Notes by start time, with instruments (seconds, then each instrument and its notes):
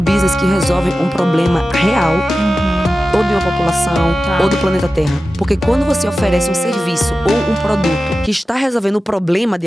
0.06 fretless electric bass C#2, tenor saxophone C#4, kick, closed hi-hat
0.35 closed hi-hat
0.63 fretless electric bass C#3, tenor saxophone C4, kick, closed hi-hat
0.91 snare, closed hi-hat
1.18 tenor saxophone A#3, closed hi-hat
1.46 fretless electric bass C2, kick, closed hi-hat
1.73 tenor saxophone C#4, snare, closed hi-hat
2.02 snare, closed hi-hat
2.29 tenor saxophone D#4, snare, closed hi-hat
2.57 fretless electric bass C#2, kick, closed hi-hat
2.85 fretless electric bass C#2, tenor saxophone F4, kick, closed hi-hat
3.13 closed hi-hat
3.40 fretless electric bass C#2, closed hi-hat
3.69 closed hi-hat
3.96 tenor saxophone C#4, kick, closed hi-hat
4.24 fretless electric bass C#2, closed hi-hat
4.51 snare, closed hi-hat
4.79 kick, snare, closed hi-hat
5.07 fretless electric bass D#2, snare, closed hi-hat
5.26 mid tom
5.34 fretless electric bass F2, closed hi-hat
5.44 floor tom
5.62 fretless electric bass F2, tenor saxophone D4, kick, closed hi-hat
5.90 closed hi-hat
6.17 fretless electric bass F3, tenor saxophone C4, kick, closed hi-hat
6.46 closed hi-hat
6.72 tenor saxophone A#3, closed hi-hat
7.01 fretless electric bass D2, kick, closed hi-hat
7.27 tenor saxophone D4, snare, closed hi-hat
7.56 closed hi-hat
7.84 tenor saxophone C4, snare, closed hi-hat
8.12 fretless electric bass F2, kick, closed hi-hat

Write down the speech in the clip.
business que resolvem um problema real, Uhum. ou de uma população, Tá. ou do planeta Terra. Porque quando você oferece um serviço ou um produto que está resolvendo o problema de